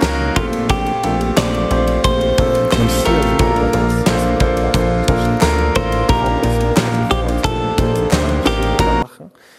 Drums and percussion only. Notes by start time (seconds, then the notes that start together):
0.02 snare, clap, ride
0.36 kick, ride
0.53 ride
0.69 kick, ride
0.86 ride
1.03 ride
1.21 ride
1.37 snare, clap, ride
1.54 ride
1.71 ride
1.87 ride
2.04 kick, ride
2.21 ride
2.38 kick, ride
2.55 ride
2.71 snare, clap, ride
3.05 ride
3.22 ride
3.39 kick, ride
3.56 ride
3.73 ride
3.90 ride
4.06 snare, clap, ride
4.40 kick, ride
4.57 ride
4.74 kick, ride
5.08 kick, ride
5.25 ride
5.41 snare, clap, ride
5.58 ride
5.75 kick, ride
5.92 ride
6.09 kick, ride
6.26 ride
6.43 ride
6.61 ride
6.77 snare, clap, ride
6.95 ride
7.11 ride
7.28 ride
7.44 kick, ride
7.78 kick, ride
7.95 ride
8.11 snare, clap, ride
8.29 ride
8.46 snare, ride
8.62 ride
8.79 kick, ride